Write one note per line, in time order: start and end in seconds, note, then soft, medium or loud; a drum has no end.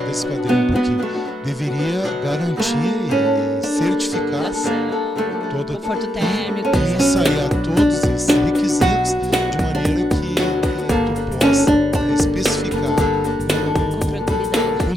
0.00 0.22 B2 medium
0.00 0.20 F#3 medium
0.00 0.21 B3 medium
0.00 0.22 D4 medium
0.00 0.45 D4 loud
0.00 0.23 F#4 medium
0.21 0.37 F#3 medium
0.21 0.38 B3 medium
0.21 0.37 D4 medium
0.21 0.35 F#4 medium
0.36 0.47 B3 soft
0.36 0.47 D4 medium
0.36 0.47 F#4 medium
0.46 0.73 B2 medium
0.46 0.71 F#3 medium
0.46 0.72 B3 medium
0.46 0.74 B3 loud
0.46 0.73 D4 medium
0.46 0.74 F#4 loud
0.72 0.98 F#3 medium
0.72 0.98 B3 medium
0.72 0.99 B3 medium
0.72 0.98 D4 medium
0.72 0.99 F#4 medium
0.98 1.15 B2 medium
0.98 1.15 F#3 medium
0.98 1.16 B3 medium
0.98 1.15 D4 medium
0.98 1.13 F#4 medium
1.03 2.28 A3 medium
1.14 1.25 B3 soft
1.14 1.26 D4 medium
1.14 1.26 F#4 medium
1.25 1.68 F#3 medium
1.25 1.68 B3 medium
1.25 1.67 D4 medium
1.25 1.65 F#4 medium
1.67 1.78 B3 soft
1.67 1.78 D4 medium
1.67 1.78 F#4 medium
1.77 2.03 F#3 medium
1.77 2.03 B3 medium
1.77 2.04 D4 medium
1.77 2.04 F#4 medium
2.03 2.30 B2 medium
2.03 2.28 F#3 medium
2.03 2.29 B3 medium
2.03 2.30 D4 loud
2.03 2.31 F#4 loud
2.29 2.45 F#3 medium
2.29 2.46 B3 medium
2.29 2.46 D4 medium
2.29 2.44 F#4 medium
2.46 2.57 B3 medium
2.46 2.57 D4 medium
2.46 2.56 F#4 medium
2.56 2.82 G2 medium
2.56 2.83 D3 medium
2.56 2.80 G3 medium
2.56 2.81 A#3 medium
2.56 3.12 A#3 loud
2.56 2.82 D4 medium
2.56 2.83 A4 medium
2.81 3.08 G3 medium
2.81 3.09 A#3 medium
2.81 3.09 D4 medium
2.81 3.09 A4 medium
3.09 3.24 G2 medium
3.09 3.25 D3 medium
3.09 3.25 G3 medium
3.09 3.25 A#3 medium
3.09 3.63 C#4 medium
3.09 3.24 D4 medium
3.09 3.23 A4 medium
3.24 3.34 G3 soft
3.24 3.34 A#3 medium
3.24 3.35 D4 medium
3.24 3.35 A4 medium
3.35 3.77 G3 medium
3.35 3.77 A#3 medium
3.35 3.76 D4 medium
3.35 3.74 A4 medium
3.63 4.69 D4 loud
3.76 3.85 G3 soft
3.76 3.87 A#3 medium
3.76 3.87 D4 medium
3.76 3.86 A4 medium
3.86 4.12 G3 medium
3.86 4.12 A#3 medium
3.86 4.12 D4 medium
3.86 4.13 A4 medium
4.12 4.38 G2 medium
4.12 4.39 D3 medium
4.12 4.36 G3 medium
4.12 4.37 A#3 medium
4.12 4.39 D4 loud
4.12 4.39 A4 medium
4.37 4.54 G3 medium
4.37 4.54 A#3 medium
4.37 4.53 D4 medium
4.37 4.52 A4 medium
4.53 4.63 G3 soft
4.53 4.64 A#3 medium
4.53 4.64 D4 medium
4.53 4.64 A4 medium
4.63 4.90 G2 medium
4.63 4.91 D3 medium
4.63 4.88 G3 medium
4.63 4.89 A#3 medium
4.63 5.18 A#3 loud
4.63 4.90 D4 medium
4.63 4.91 A4 medium
4.89 5.15 G3 medium
4.89 5.15 A#3 medium
4.89 5.16 D4 medium
4.89 5.16 A4 medium
5.16 5.32 G2 medium
5.16 5.32 D3 medium
5.16 5.32 G3 medium
5.16 6.18 A3 medium
5.16 5.32 A#3 medium
5.16 5.31 D4 medium
5.16 5.29 A4 medium
5.30 5.39 G3 soft
5.30 5.43 A#3 medium
5.30 5.42 D4 medium
5.30 5.42 A4 medium
5.41 5.84 G3 medium
5.41 5.83 D4 medium
5.41 5.82 A4 medium
5.83 5.92 G3 medium
5.83 5.93 A#3 medium
5.83 5.94 D4 medium
5.83 5.94 A4 medium
5.93 6.19 G3 medium
5.93 6.20 A#3 medium
5.93 6.21 D4 medium
5.93 6.21 A4 medium
6.20 6.47 G2 medium
6.20 6.47 D3 medium
6.20 6.45 G3 loud
6.20 6.60 A3 medium
6.20 6.46 A#3 medium
6.20 6.47 D4 medium
6.20 6.48 A4 medium
6.46 6.62 G3 medium
6.46 6.63 A#3 medium
6.46 6.62 D4 medium
6.46 6.61 A4 medium
6.62 6.73 G3 medium
6.62 6.74 A#3 medium
6.62 6.73 C#4 medium
6.62 6.74 D4 medium
6.62 6.73 A4 medium
6.73 7.12 B1 loud
6.73 6.99 B2 medium
6.73 6.98 F#3 medium
6.73 6.99 B3 loud
6.73 6.99 B3 medium
6.73 7.00 D4 medium
6.73 7.00 F#4 loud
6.73 kick loud
6.73 tambourine medium
6.73 shaker medium
6.89 tambourine soft
6.99 7.24 F#3 medium
6.99 7.25 B3 medium
6.99 7.25 C#4 medium
6.99 7.25 D4 medium
6.99 7.26 F#4 medium
6.99 tambourine soft
6.99 shaker soft
7.15 7.48 B1 medium
7.15 tambourine soft
7.15 shaker medium
7.25 7.41 B2 medium
7.25 7.41 F#3 medium
7.25 7.41 B3 medium
7.25 7.76 D4 medium
7.25 7.40 D4 medium
7.25 7.39 F#4 medium
7.25 snare loud
7.25 tambourine medium
7.25 shaker loud
7.40 7.51 B3 soft
7.40 7.51 D4 soft
7.40 7.51 F#4 medium
7.51 7.99 B1 loud
7.51 7.93 F#3 medium
7.51 7.93 B3 medium
7.51 7.93 D4 medium
7.51 7.91 F#4 medium
7.51 kick medium
7.51 tambourine medium
7.51 shaker medium
7.77 8.27 D4 loud
7.77 kick loud
7.77 tambourine medium
7.77 shaker medium
7.93 8.02 B3 soft
7.93 8.03 D4 medium
7.93 8.03 F#4 medium
8.02 8.55 B1 medium
8.02 8.27 F#3 medium
8.02 8.28 B3 medium
8.02 8.28 D4 medium
8.02 8.29 F#4 medium
8.02 kick loud
8.02 tambourine medium
8.02 shaker medium
8.19 tambourine soft
8.28 8.55 B2 medium
8.28 8.52 F#3 medium
8.28 8.53 B3 medium
8.28 8.82 D4 medium
8.28 8.54 D4 medium
8.28 8.55 F#4 medium
8.28 snare loud
8.28 tambourine medium
8.28 shaker medium
8.53 8.79 A1 loud
8.53 8.70 F#3 medium
8.53 8.71 B3 medium
8.53 8.69 D4 medium
8.53 8.68 F#4 medium
8.53 snare soft
8.53 tambourine soft
8.53 shaker medium
8.69 8.80 B3 medium
8.69 8.80 D4 medium
8.69 8.80 F#4 medium
8.69 shaker soft
8.80 9.20 B1 loud
8.80 9.07 B2 medium
8.80 9.04 F#3 loud
8.80 9.06 B3 medium
8.80 9.06 D4 loud
8.80 9.31 F#4 loud
8.80 9.08 F#4 loud
8.80 kick loud
8.80 tambourine medium
8.80 shaker medium
8.98 tambourine soft
9.06 9.32 F#3 medium
9.06 9.32 B3 medium
9.06 9.32 D4 medium
9.06 9.33 F#4 medium
9.06 tambourine soft
9.06 shaker soft
9.22 9.56 B1 medium
9.22 shaker medium
9.32 9.48 B2 medium
9.32 9.49 F#3 medium
9.32 9.49 B3 medium
9.32 9.48 D4 medium
9.32 9.76 F#4 loud
9.32 9.46 F#4 medium
9.32 snare loud
9.32 tambourine medium
9.32 shaker loud
9.48 9.58 B3 soft
9.48 9.58 D4 medium
9.48 9.59 F#4 medium
9.58 10.07 B1 medium
9.58 10.00 F#3 medium
9.58 10.01 B3 medium
9.58 10.00 D4 medium
9.58 9.98 F#4 medium
9.58 kick medium
9.58 tambourine medium
9.58 shaker medium
9.75 10.23 D4 medium
9.75 tambourine soft
9.85 kick loud
9.85 tambourine soft
9.85 shaker medium
9.99 10.10 B3 soft
9.99 10.11 D4 medium
9.99 10.11 F#4 medium
10.11 10.85 D2 medium
10.11 10.36 F#3 medium
10.11 10.37 B3 medium
10.11 10.38 D4 medium
10.11 10.38 F#4 medium
10.11 kick loud
10.11 tambourine medium
10.11 shaker medium
10.27 tambourine soft
10.37 10.63 B2 loud
10.37 10.61 F#3 loud
10.37 10.62 B3 loud
10.37 10.63 D4 loud
10.37 10.64 F#4 loud
10.37 snare loud
10.37 tambourine medium
10.37 shaker medium
10.62 10.79 F#3 medium
10.62 10.79 B3 medium
10.62 10.78 D4 medium
10.62 10.76 F#4 medium
10.62 kick loud
10.62 snare soft
10.62 tambourine soft
10.62 shaker medium
10.77 10.90 B3 medium
10.77 10.90 D4 medium
10.77 10.89 F#4 medium
10.77 shaker soft
10.89 11.28 G1 loud
10.89 11.15 G2 medium
10.89 11.15 D3 medium
10.89 11.14 G3 medium
10.89 11.43 A#3 loud
10.89 11.15 A#3 loud
10.89 11.15 D4 medium
10.89 11.16 A4 loud
10.89 kick loud
10.89 tambourine soft
10.89 shaker medium
11.05 tambourine soft
11.15 11.41 G3 medium
11.15 11.41 A#3 medium
11.15 11.42 D4 medium
11.15 11.42 A4 medium
11.15 tambourine soft
11.15 shaker medium
11.31 11.65 G1 loud
11.31 shaker medium
11.41 11.57 G2 medium
11.41 11.57 D3 medium
11.41 11.57 G3 medium
11.41 11.57 A#3 medium
11.41 11.67 C#4 loud
11.41 11.56 D4 medium
11.41 11.54 A4 medium
11.41 snare loud
11.41 tambourine medium
11.41 shaker loud
11.56 11.66 G3 medium
11.56 11.67 A#3 medium
11.56 11.67 D4 medium
11.56 11.67 A4 medium
11.67 12.15 G1 medium
11.67 12.09 G3 medium
11.67 12.10 A#3 medium
11.67 11.94 D4 loud
11.67 12.09 D4 medium
11.67 12.07 A4 medium
11.67 kick medium
11.67 tambourine medium
11.67 shaker soft
11.93 14.50 D4 loud
11.93 kick medium
11.93 tambourine medium
11.93 shaker medium
12.09 12.18 G3 soft
12.09 12.19 A#3 medium
12.09 12.20 D4 medium
12.09 12.19 A4 medium
12.19 12.67 G1 loud
12.19 12.45 G3 medium
12.19 12.46 A#3 medium
12.19 12.46 D4 medium
12.19 12.46 A4 medium
12.19 kick loud
12.19 tambourine medium
12.19 shaker medium
12.36 tambourine soft
12.46 12.72 G2 medium
12.46 12.72 D3 loud
12.46 12.70 G3 medium
12.46 12.71 A#3 medium
12.46 12.72 D4 medium
12.46 12.72 A4 medium
12.46 snare loud
12.46 tambourine medium
12.46 shaker medium
12.71 12.96 F#1 loud
12.71 12.87 G3 medium
12.71 12.87 A#3 medium
12.71 12.88 D4 medium
12.71 12.87 A4 medium
12.71 snare soft
12.71 tambourine medium
12.71 shaker medium
12.86 12.98 A#3 medium
12.86 12.98 D4 medium
12.86 12.98 A4 medium
12.86 shaker soft
12.91 12.98 G3 medium
12.98 13.36 G1 loud
12.98 13.24 G2 loud
12.98 13.24 D3 loud
12.98 13.23 G3 loud
12.98 13.24 A#3 loud
12.98 13.25 D4 loud
12.98 13.25 A4 loud
12.98 kick loud
12.98 tambourine medium
12.98 shaker medium
13.13 tambourine soft
13.24 13.49 G3 medium
13.24 13.50 A#3 medium
13.24 13.50 D4 medium
13.24 13.50 A4 medium
13.24 tambourine soft
13.24 shaker medium
13.39 13.73 G1 medium
13.39 tambourine soft
13.39 shaker medium
13.49 13.65 G2 medium
13.49 13.65 D3 medium
13.49 13.65 G3 medium
13.49 13.66 A#3 medium
13.49 13.66 D4 loud
13.49 13.65 A4 medium
13.49 snare loud
13.49 tambourine medium
13.49 shaker medium
13.66 13.75 G3 medium
13.66 13.76 A#3 medium
13.66 13.77 D4 medium
13.66 13.76 A4 medium
13.75 14.28 G1 medium
13.75 14.17 G3 medium
13.75 14.18 A#3 medium
13.75 14.17 D4 medium
13.75 14.16 A4 medium
13.75 kick loud
13.75 tambourine medium
13.75 shaker medium
13.91 shaker soft
14.01 kick loud
14.01 tambourine soft
14.01 shaker medium
14.18 14.27 G3 soft
14.18 14.28 A#3 medium
14.18 14.28 D4 medium
14.18 14.28 A4 medium
14.27 14.94 A#1 medium
14.27 14.54 G3 medium
14.27 14.54 A#3 medium
14.27 14.55 D4 medium
14.27 14.55 A4 medium
14.27 kick loud
14.27 tambourine medium
14.27 shaker medium
14.44 tambourine soft
14.44 shaker medium
14.54 14.80 G2 medium
14.54 14.80 D3 loud
14.54 14.79 G3 medium
14.54 14.79 A#3 loud
14.54 14.81 D4 loud
14.54 14.81 A4 loud
14.54 snare loud
14.54 tambourine medium
14.54 shaker medium
14.80 14.94 G3 medium
14.80 14.94 A#3 medium
14.80 14.94 D4 medium
14.80 14.93 A4 medium
14.80 kick loud
14.80 snare soft
14.80 tambourine medium
14.80 shaker medium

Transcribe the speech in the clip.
da esquadria um pouquinho, deveria garantir e certificar Ventilação, toda, conforto térmico, e, etc. ensaiar todos esses requisitos de maneira que eh, tu possa né, especificar o, com tranquilidade. com